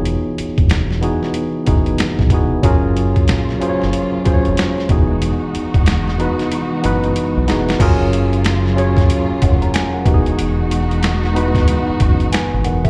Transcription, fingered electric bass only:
Already playing: E1
0.40 muted fingered electric bass stroke
0.59 E1
1.69 F#1
2.20 B1
2.31 E1
2.64 F#1
3.30 A#1
3.83 F#1
4.27 muted fingered electric bass stroke
4.48 F1
4.90 E1
5.56 muted fingered electric bass stroke
5.75 E1
6.85 F#1
7.37 B1
7.49 E1
7.81 F#1
9.31 muted fingered electric bass stroke
9.43 F1
10.07 E1
10.40 E1
11.90 muted fingered electric bass stroke
12.01 F#1
12.54 G#1
12.66 E1

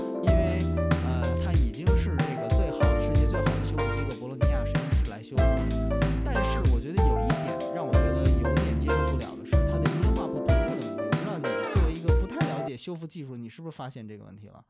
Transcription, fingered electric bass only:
0.27 E2
1.87 E2
2.83 G1
4.42 G1
5.38 A1
6.98 A1
7.93 D2
9.53 D2

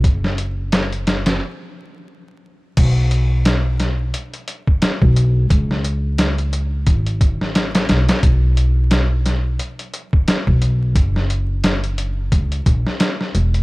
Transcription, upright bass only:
0.04 F#1
2.77 B1
5.02 B1
5.50 C#2
6.87 G#1
7.89 B1
8.23 B1
10.47 B1
10.95 F#1
12.32 C#2
12.66 A#1
13.35 E1

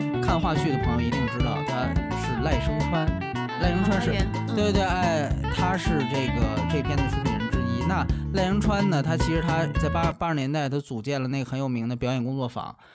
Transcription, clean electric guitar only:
0.00 D4
0.14 F#4
0.27 E4
0.42 D4
0.55 F#4
0.70 G4
0.83 A4
0.99 A#4
1.12 B4
1.28 C#5
1.40 D5
1.56 A4
1.68 E4
1.82 C#4
1.96 D4
2.11 F#4
2.24 A4
2.39 F#4
2.51 E4
2.67 A3
2.80 D4
2.94 F#4
3.07 E4
3.21 G4
3.35 F#4
3.49 A4
3.62 G4
5.44 B4
5.57 A4
5.85 G4
6.00 A4
6.13 E4
6.28 D4
6.42 C#4
6.57 D4
6.70 E4
6.85 F#4
6.98 G4
7.13 G#4
7.25 A4
7.40 B4
7.53 C#5
9.20 B4
9.75 C#5

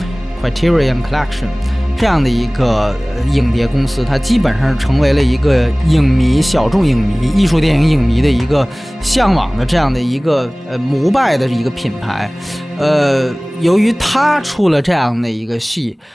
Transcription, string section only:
Already playing: C3 G#3 F4 C5
10.00 C3
10.06 F3
10.37 F4 C5

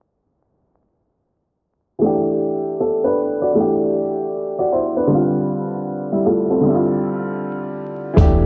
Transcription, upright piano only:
1.99 E3 A3
2.04 D4 G4
2.80 A4
3.04 D4 B4
3.42 F#4 D5
3.53 E3 A3
3.58 D4 G4
4.59 F#4 D5
4.72 E4 C5
4.97 D4 B4
5.07 D3 G3
5.12 C4 F4
6.12 G3 E4
6.25 A3 F4
6.50 C4 A4
6.60 D3 G3
6.65 C4 E4
6.74 F4
8.13 E3 A3
8.18 D4 G4

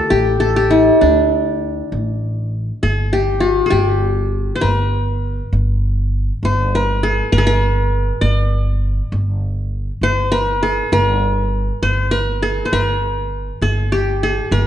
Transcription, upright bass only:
0.12 A1
1.02 D2
1.92 A1
2.83 G1
3.72 G1
4.62 G1
5.53 G1
6.43 G1
7.33 G1
8.22 G1
9.12 G1
10.01 G1
10.92 G1
11.82 G1
12.73 G1
13.61 G1
14.51 G1

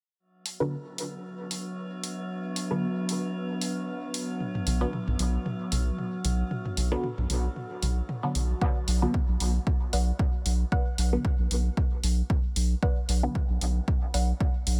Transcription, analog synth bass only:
4.67 B1
5.08 B1
5.19 B1
5.72 B1
6.25 B1
6.77 B1
7.18 B1
7.30 B1
7.83 B1
8.35 B1
8.88 B1
9.29 B1
9.41 B1
9.93 B1
10.46 B1
10.98 B1
11.39 B1
11.51 B1
12.04 B1
12.56 B1
13.09 B1
13.50 B1
13.62 B1
14.14 B1
14.67 B1

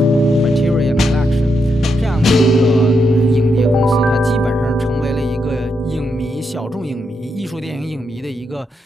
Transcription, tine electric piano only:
Already playing: D3 G#3 C4 E4 G#4 D5
2.14 A2
2.21 E3
2.27 B3 A4
2.33 C4
2.40 G4
3.58 B4
3.65 D5
3.74 G5
3.83 B5
3.92 D6
4.03 G6

